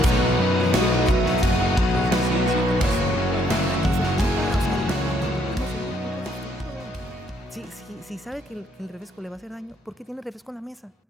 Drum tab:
CC |x---x---x---x---|x---x---x---x---|x---x---x---x---|x---x-----------|
SD |----o--o----o---|----o--o----o---|----o--o----o---|----o--oo-ooo-oo|
BD |o-----o-o-o-----|o-----o-o-o-----|o-----o-o-o-----|o-----o-o-------|